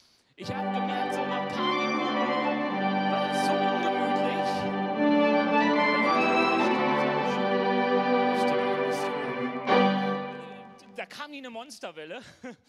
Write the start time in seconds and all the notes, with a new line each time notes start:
0.45 G1 G2 B3 D4 G4 D5
0.74 G5
0.88 F#5
1.02 G5
1.16 A5
1.31 B5
1.57 D2 C4 F#4 C6
1.72 D6
2.01 C6
2.14 B5
2.29 C6
2.43 A5
2.70 G1 G2 B3 G4 G5
4.93 F#1 F#2 A3 D4 D5
5.21 A5
5.34 G5
5.48 A3 D4 D5 A5
5.63 B5
5.77 C6
6.04 E1 E2 B3 E4 G4 B4 D6
6.19 E6
6.34 C5
6.62 D2 C4 F#4 A4 D5 A5
6.71 B5
6.79 A5
6.88 B5
6.96 A5
7.22 G1 G2 B3 G4 B4 D5 G5
7.84 G2
8.00 F#2
8.15 G2
8.31 A2
8.46 B2
8.76 C3
8.92 D3
9.24 C3
9.38 B2
9.54 C3
9.68 G1 G2 B3 G4 B4 D5 G5